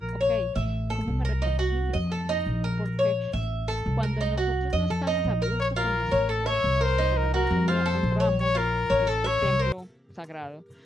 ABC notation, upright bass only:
X:1
M:4/4
L:1/8
Q:1/4=172
K:Bbm
V:1 name="Upright bass" clef=bass
B,,,3 =A,,,3 C,,2- | C,,3 F,,3 B,,,2- | B,,,3 =A,,,3 C,,2- | C,,3 F,,3 B,,,2- |
B,,,3 =A,,,3 C,,2- | C,,3 F,,3 B,,,2- | B,,,3 =A,,,3 C,,2 |]